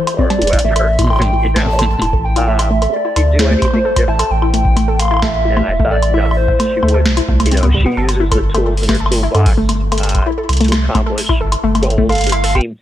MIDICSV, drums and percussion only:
0, 0, Header, 1, 2, 480
1, 0, Start_track
1, 0, Key_signature, 0, "minor"
1, 0, Tempo, 458015
1, 675, Time_signature, 4, 2, 24, 8
1, 13232, End_track
2, 0, Start_track
2, 0, Title_t, "Drums"
2, 76, Note_on_c, 9, 42, 95
2, 76, Note_on_c, 9, 76, 80
2, 181, Note_off_c, 9, 42, 0
2, 181, Note_off_c, 9, 76, 0
2, 195, Note_on_c, 9, 36, 112
2, 300, Note_off_c, 9, 36, 0
2, 316, Note_on_c, 9, 42, 52
2, 316, Note_on_c, 9, 76, 54
2, 421, Note_off_c, 9, 42, 0
2, 421, Note_off_c, 9, 76, 0
2, 436, Note_on_c, 9, 42, 56
2, 496, Note_off_c, 9, 42, 0
2, 496, Note_on_c, 9, 42, 65
2, 555, Note_on_c, 9, 36, 99
2, 556, Note_off_c, 9, 42, 0
2, 556, Note_on_c, 9, 42, 73
2, 616, Note_off_c, 9, 42, 0
2, 616, Note_on_c, 9, 42, 82
2, 660, Note_off_c, 9, 36, 0
2, 720, Note_off_c, 9, 42, 0
2, 795, Note_on_c, 9, 42, 80
2, 795, Note_on_c, 9, 76, 54
2, 900, Note_off_c, 9, 42, 0
2, 900, Note_off_c, 9, 76, 0
2, 1035, Note_on_c, 9, 36, 104
2, 1035, Note_on_c, 9, 42, 92
2, 1035, Note_on_c, 9, 76, 35
2, 1066, Note_off_c, 9, 76, 0
2, 1066, Note_on_c, 9, 76, 41
2, 1095, Note_off_c, 9, 76, 0
2, 1095, Note_on_c, 9, 76, 45
2, 1125, Note_off_c, 9, 76, 0
2, 1125, Note_on_c, 9, 76, 50
2, 1140, Note_off_c, 9, 36, 0
2, 1140, Note_off_c, 9, 42, 0
2, 1155, Note_off_c, 9, 76, 0
2, 1155, Note_on_c, 9, 76, 58
2, 1185, Note_off_c, 9, 76, 0
2, 1185, Note_on_c, 9, 76, 60
2, 1215, Note_off_c, 9, 76, 0
2, 1215, Note_on_c, 9, 76, 66
2, 1245, Note_off_c, 9, 76, 0
2, 1245, Note_on_c, 9, 76, 72
2, 1275, Note_off_c, 9, 76, 0
2, 1275, Note_on_c, 9, 42, 55
2, 1275, Note_on_c, 9, 76, 53
2, 1380, Note_off_c, 9, 42, 0
2, 1380, Note_off_c, 9, 76, 0
2, 1635, Note_on_c, 9, 36, 83
2, 1635, Note_on_c, 9, 38, 120
2, 1635, Note_on_c, 9, 42, 81
2, 1635, Note_on_c, 9, 76, 55
2, 1740, Note_off_c, 9, 36, 0
2, 1740, Note_off_c, 9, 38, 0
2, 1740, Note_off_c, 9, 42, 0
2, 1740, Note_off_c, 9, 76, 0
2, 1875, Note_on_c, 9, 42, 96
2, 1875, Note_on_c, 9, 76, 82
2, 1980, Note_off_c, 9, 42, 0
2, 1980, Note_off_c, 9, 76, 0
2, 2115, Note_on_c, 9, 42, 57
2, 2115, Note_on_c, 9, 76, 55
2, 2220, Note_off_c, 9, 42, 0
2, 2220, Note_off_c, 9, 76, 0
2, 2235, Note_on_c, 9, 36, 111
2, 2339, Note_off_c, 9, 36, 0
2, 2475, Note_on_c, 9, 42, 81
2, 2475, Note_on_c, 9, 76, 56
2, 2580, Note_off_c, 9, 42, 0
2, 2580, Note_off_c, 9, 76, 0
2, 2715, Note_on_c, 9, 42, 95
2, 2715, Note_on_c, 9, 76, 79
2, 2820, Note_off_c, 9, 42, 0
2, 2820, Note_off_c, 9, 76, 0
2, 2955, Note_on_c, 9, 42, 53
2, 2955, Note_on_c, 9, 76, 51
2, 3060, Note_off_c, 9, 42, 0
2, 3060, Note_off_c, 9, 76, 0
2, 3315, Note_on_c, 9, 42, 84
2, 3315, Note_on_c, 9, 76, 52
2, 3420, Note_off_c, 9, 42, 0
2, 3420, Note_off_c, 9, 76, 0
2, 3554, Note_on_c, 9, 38, 123
2, 3554, Note_on_c, 9, 42, 96
2, 3659, Note_off_c, 9, 38, 0
2, 3659, Note_off_c, 9, 42, 0
2, 3794, Note_on_c, 9, 36, 108
2, 3795, Note_on_c, 9, 42, 54
2, 3795, Note_on_c, 9, 76, 50
2, 3825, Note_off_c, 9, 76, 0
2, 3825, Note_on_c, 9, 76, 42
2, 3855, Note_off_c, 9, 76, 0
2, 3855, Note_on_c, 9, 76, 34
2, 3884, Note_off_c, 9, 76, 0
2, 3884, Note_on_c, 9, 76, 29
2, 3899, Note_off_c, 9, 36, 0
2, 3900, Note_off_c, 9, 42, 0
2, 3989, Note_off_c, 9, 76, 0
2, 4154, Note_on_c, 9, 36, 118
2, 4155, Note_on_c, 9, 42, 83
2, 4155, Note_on_c, 9, 76, 53
2, 4259, Note_off_c, 9, 36, 0
2, 4259, Note_off_c, 9, 42, 0
2, 4259, Note_off_c, 9, 76, 0
2, 4395, Note_on_c, 9, 42, 97
2, 4395, Note_on_c, 9, 76, 82
2, 4499, Note_off_c, 9, 42, 0
2, 4499, Note_off_c, 9, 76, 0
2, 4635, Note_on_c, 9, 76, 51
2, 4740, Note_off_c, 9, 76, 0
2, 4755, Note_on_c, 9, 42, 54
2, 4860, Note_off_c, 9, 42, 0
2, 4875, Note_on_c, 9, 36, 110
2, 4979, Note_off_c, 9, 36, 0
2, 4995, Note_on_c, 9, 42, 78
2, 4995, Note_on_c, 9, 76, 49
2, 5100, Note_off_c, 9, 42, 0
2, 5100, Note_off_c, 9, 76, 0
2, 5235, Note_on_c, 9, 42, 95
2, 5235, Note_on_c, 9, 76, 35
2, 5265, Note_off_c, 9, 76, 0
2, 5265, Note_on_c, 9, 76, 39
2, 5295, Note_off_c, 9, 76, 0
2, 5295, Note_on_c, 9, 76, 44
2, 5325, Note_off_c, 9, 76, 0
2, 5325, Note_on_c, 9, 76, 48
2, 5340, Note_off_c, 9, 42, 0
2, 5355, Note_off_c, 9, 76, 0
2, 5355, Note_on_c, 9, 76, 55
2, 5385, Note_off_c, 9, 76, 0
2, 5385, Note_on_c, 9, 76, 60
2, 5415, Note_off_c, 9, 76, 0
2, 5415, Note_on_c, 9, 76, 65
2, 5444, Note_off_c, 9, 76, 0
2, 5444, Note_on_c, 9, 76, 68
2, 5475, Note_on_c, 9, 36, 87
2, 5475, Note_on_c, 9, 38, 124
2, 5475, Note_on_c, 9, 42, 52
2, 5549, Note_off_c, 9, 76, 0
2, 5579, Note_off_c, 9, 36, 0
2, 5580, Note_off_c, 9, 38, 0
2, 5580, Note_off_c, 9, 42, 0
2, 5834, Note_on_c, 9, 76, 51
2, 5939, Note_off_c, 9, 76, 0
2, 6075, Note_on_c, 9, 36, 121
2, 6180, Note_off_c, 9, 36, 0
2, 6315, Note_on_c, 9, 42, 53
2, 6315, Note_on_c, 9, 76, 50
2, 6419, Note_off_c, 9, 42, 0
2, 6419, Note_off_c, 9, 76, 0
2, 6615, Note_on_c, 9, 76, 50
2, 6720, Note_off_c, 9, 76, 0
2, 6795, Note_on_c, 9, 36, 105
2, 6900, Note_off_c, 9, 36, 0
2, 6915, Note_on_c, 9, 42, 90
2, 6915, Note_on_c, 9, 76, 74
2, 7019, Note_off_c, 9, 42, 0
2, 7019, Note_off_c, 9, 76, 0
2, 7155, Note_on_c, 9, 76, 51
2, 7215, Note_on_c, 9, 42, 52
2, 7260, Note_off_c, 9, 76, 0
2, 7320, Note_off_c, 9, 42, 0
2, 7394, Note_on_c, 9, 38, 123
2, 7499, Note_off_c, 9, 38, 0
2, 7514, Note_on_c, 9, 42, 80
2, 7514, Note_on_c, 9, 76, 50
2, 7619, Note_off_c, 9, 42, 0
2, 7619, Note_off_c, 9, 76, 0
2, 7635, Note_on_c, 9, 36, 109
2, 7740, Note_off_c, 9, 36, 0
2, 7755, Note_on_c, 9, 42, 88
2, 7755, Note_on_c, 9, 76, 75
2, 7815, Note_off_c, 9, 42, 0
2, 7815, Note_on_c, 9, 42, 72
2, 7859, Note_off_c, 9, 76, 0
2, 7875, Note_off_c, 9, 42, 0
2, 7875, Note_on_c, 9, 42, 59
2, 7935, Note_off_c, 9, 42, 0
2, 7935, Note_on_c, 9, 42, 48
2, 7995, Note_off_c, 9, 42, 0
2, 7995, Note_on_c, 9, 36, 52
2, 7995, Note_on_c, 9, 42, 52
2, 7995, Note_on_c, 9, 76, 49
2, 8025, Note_off_c, 9, 36, 0
2, 8025, Note_on_c, 9, 36, 60
2, 8055, Note_off_c, 9, 36, 0
2, 8055, Note_on_c, 9, 36, 68
2, 8085, Note_off_c, 9, 36, 0
2, 8085, Note_on_c, 9, 36, 73
2, 8100, Note_off_c, 9, 42, 0
2, 8100, Note_off_c, 9, 76, 0
2, 8115, Note_off_c, 9, 36, 0
2, 8115, Note_on_c, 9, 36, 87
2, 8145, Note_off_c, 9, 36, 0
2, 8145, Note_on_c, 9, 36, 96
2, 8175, Note_off_c, 9, 36, 0
2, 8175, Note_on_c, 9, 36, 99
2, 8205, Note_off_c, 9, 36, 0
2, 8205, Note_on_c, 9, 36, 106
2, 8310, Note_off_c, 9, 36, 0
2, 8475, Note_on_c, 9, 42, 74
2, 8475, Note_on_c, 9, 76, 49
2, 8579, Note_off_c, 9, 42, 0
2, 8579, Note_off_c, 9, 76, 0
2, 8715, Note_on_c, 9, 36, 104
2, 8715, Note_on_c, 9, 42, 87
2, 8715, Note_on_c, 9, 76, 74
2, 8820, Note_off_c, 9, 36, 0
2, 8820, Note_off_c, 9, 42, 0
2, 8820, Note_off_c, 9, 76, 0
2, 8955, Note_on_c, 9, 42, 50
2, 8955, Note_on_c, 9, 76, 51
2, 9060, Note_off_c, 9, 42, 0
2, 9060, Note_off_c, 9, 76, 0
2, 9195, Note_on_c, 9, 46, 29
2, 9255, Note_off_c, 9, 46, 0
2, 9255, Note_on_c, 9, 46, 37
2, 9315, Note_off_c, 9, 46, 0
2, 9315, Note_on_c, 9, 36, 83
2, 9315, Note_on_c, 9, 38, 118
2, 9315, Note_on_c, 9, 42, 75
2, 9315, Note_on_c, 9, 46, 43
2, 9315, Note_on_c, 9, 76, 51
2, 9375, Note_off_c, 9, 46, 0
2, 9375, Note_on_c, 9, 46, 51
2, 9420, Note_off_c, 9, 36, 0
2, 9420, Note_off_c, 9, 38, 0
2, 9420, Note_off_c, 9, 42, 0
2, 9420, Note_off_c, 9, 76, 0
2, 9480, Note_off_c, 9, 46, 0
2, 9495, Note_on_c, 9, 76, 79
2, 9555, Note_on_c, 9, 46, 81
2, 9600, Note_off_c, 9, 76, 0
2, 9660, Note_off_c, 9, 46, 0
2, 9795, Note_on_c, 9, 42, 51
2, 9795, Note_on_c, 9, 76, 52
2, 9900, Note_off_c, 9, 42, 0
2, 9900, Note_off_c, 9, 76, 0
2, 9915, Note_on_c, 9, 36, 115
2, 9915, Note_on_c, 9, 46, 61
2, 10020, Note_off_c, 9, 36, 0
2, 10020, Note_off_c, 9, 46, 0
2, 10155, Note_on_c, 9, 42, 78
2, 10155, Note_on_c, 9, 76, 52
2, 10260, Note_off_c, 9, 42, 0
2, 10260, Note_off_c, 9, 76, 0
2, 10395, Note_on_c, 9, 42, 83
2, 10395, Note_on_c, 9, 76, 77
2, 10455, Note_off_c, 9, 42, 0
2, 10455, Note_on_c, 9, 42, 67
2, 10500, Note_off_c, 9, 76, 0
2, 10515, Note_off_c, 9, 42, 0
2, 10515, Note_on_c, 9, 42, 58
2, 10575, Note_off_c, 9, 42, 0
2, 10575, Note_on_c, 9, 42, 46
2, 10634, Note_off_c, 9, 42, 0
2, 10634, Note_on_c, 9, 42, 49
2, 10634, Note_on_c, 9, 76, 23
2, 10635, Note_on_c, 9, 36, 98
2, 10674, Note_off_c, 9, 76, 0
2, 10674, Note_on_c, 9, 76, 32
2, 10715, Note_off_c, 9, 76, 0
2, 10715, Note_on_c, 9, 76, 40
2, 10739, Note_off_c, 9, 36, 0
2, 10739, Note_off_c, 9, 42, 0
2, 10820, Note_off_c, 9, 76, 0
2, 10995, Note_on_c, 9, 42, 71
2, 10995, Note_on_c, 9, 76, 52
2, 11035, Note_off_c, 9, 42, 0
2, 11035, Note_on_c, 9, 42, 58
2, 11075, Note_off_c, 9, 42, 0
2, 11075, Note_on_c, 9, 42, 49
2, 11100, Note_off_c, 9, 76, 0
2, 11115, Note_off_c, 9, 42, 0
2, 11115, Note_on_c, 9, 42, 42
2, 11155, Note_off_c, 9, 42, 0
2, 11155, Note_on_c, 9, 42, 33
2, 11195, Note_off_c, 9, 42, 0
2, 11195, Note_on_c, 9, 42, 28
2, 11235, Note_off_c, 9, 42, 0
2, 11235, Note_on_c, 9, 38, 114
2, 11235, Note_on_c, 9, 42, 89
2, 11235, Note_on_c, 9, 76, 78
2, 11340, Note_off_c, 9, 38, 0
2, 11340, Note_off_c, 9, 42, 0
2, 11340, Note_off_c, 9, 76, 0
2, 11474, Note_on_c, 9, 36, 102
2, 11475, Note_on_c, 9, 42, 51
2, 11475, Note_on_c, 9, 76, 55
2, 11579, Note_off_c, 9, 36, 0
2, 11579, Note_off_c, 9, 42, 0
2, 11579, Note_off_c, 9, 76, 0
2, 11714, Note_on_c, 9, 46, 83
2, 11819, Note_off_c, 9, 46, 0
2, 11834, Note_on_c, 9, 36, 110
2, 11835, Note_on_c, 9, 76, 52
2, 11939, Note_off_c, 9, 36, 0
2, 11939, Note_off_c, 9, 76, 0
2, 12074, Note_on_c, 9, 42, 88
2, 12074, Note_on_c, 9, 76, 78
2, 12179, Note_off_c, 9, 42, 0
2, 12179, Note_off_c, 9, 76, 0
2, 12314, Note_on_c, 9, 42, 48
2, 12314, Note_on_c, 9, 76, 53
2, 12394, Note_off_c, 9, 42, 0
2, 12394, Note_on_c, 9, 42, 40
2, 12419, Note_off_c, 9, 76, 0
2, 12475, Note_off_c, 9, 42, 0
2, 12475, Note_on_c, 9, 42, 34
2, 12554, Note_on_c, 9, 36, 102
2, 12579, Note_off_c, 9, 42, 0
2, 12659, Note_off_c, 9, 36, 0
2, 12674, Note_on_c, 9, 42, 35
2, 12674, Note_on_c, 9, 76, 54
2, 12705, Note_off_c, 9, 42, 0
2, 12705, Note_on_c, 9, 42, 39
2, 12735, Note_off_c, 9, 42, 0
2, 12735, Note_on_c, 9, 42, 45
2, 12765, Note_off_c, 9, 42, 0
2, 12765, Note_on_c, 9, 42, 48
2, 12779, Note_off_c, 9, 76, 0
2, 12795, Note_off_c, 9, 42, 0
2, 12795, Note_on_c, 9, 42, 55
2, 12825, Note_off_c, 9, 42, 0
2, 12825, Note_on_c, 9, 42, 59
2, 12855, Note_off_c, 9, 42, 0
2, 12855, Note_on_c, 9, 42, 64
2, 12885, Note_off_c, 9, 42, 0
2, 12885, Note_on_c, 9, 42, 70
2, 12914, Note_off_c, 9, 42, 0
2, 12914, Note_on_c, 9, 42, 89
2, 12914, Note_on_c, 9, 76, 81
2, 13019, Note_off_c, 9, 42, 0
2, 13019, Note_off_c, 9, 76, 0
2, 13034, Note_on_c, 9, 46, 66
2, 13139, Note_off_c, 9, 46, 0
2, 13154, Note_on_c, 9, 36, 81
2, 13155, Note_on_c, 9, 42, 24
2, 13155, Note_on_c, 9, 76, 54
2, 13232, Note_off_c, 9, 36, 0
2, 13232, Note_off_c, 9, 42, 0
2, 13232, Note_off_c, 9, 76, 0
2, 13232, End_track
0, 0, End_of_file